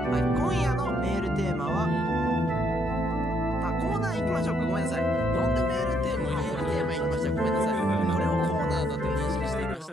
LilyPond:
<<
  \new Staff \with { instrumentName = "Pipe organ" } { \time 3/4 \key a \minor \tempo 4 = 74 << { d''4 f''4 a''4 | e''2 e''4 | e''4 d''16 c''16 b'16 a'16 gis'8 b'8 | c''8 d''8 c''8 b'8 c''16 d''16 e''16 f''16 | } \\ { g'4 f'2 | a'2 b'4 | c''2 b'4 | a'2 a'4 | } >> }
  \new Staff \with { instrumentName = "Pipe organ" } { \clef bass \time 3/4 \key a \minor << { b4 a8 g8 a8 b8 | a16 b16 c'16 d'16 e'16 c'16 b16 a16 gis16 a16 b16 c'16 | r2. | r2. | } \\ { <b,, b,>16 <a,, a,>16 <b,, b,>8 <c, c>8 <d, d>8 <e, e>8 <d, d>16 <e, e>16 | <a,, a,>2 <e, e>4 | <e, e>16 <a,, a,>16 <b,, b,>8 <c, c>8 <d, d>8 <e, e>8 <d, d>16 <e, e>16 | a8 <g, g>16 <f, f>16 <e, e>8 <d, d>8 <c, c>4 | } >> }
>>